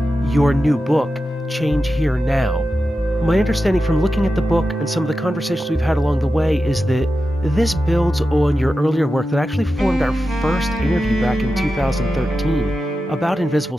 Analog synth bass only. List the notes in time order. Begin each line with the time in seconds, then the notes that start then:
Already playing: C2
1.71 A1
2.72 D2
2.97 A1
3.73 A1
5.75 D2
6.76 G2
7.01 D2
7.76 D2
9.53 G2
9.65 E2
9.78 G1
10.79 C2
11.04 G1
11.80 G1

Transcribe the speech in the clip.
your new book, Change Here Now. My understanding from looking at the book and some of the conversations we've had along the way is that this builds on your earlier work that actually formed our first interview back in 2013 about invisible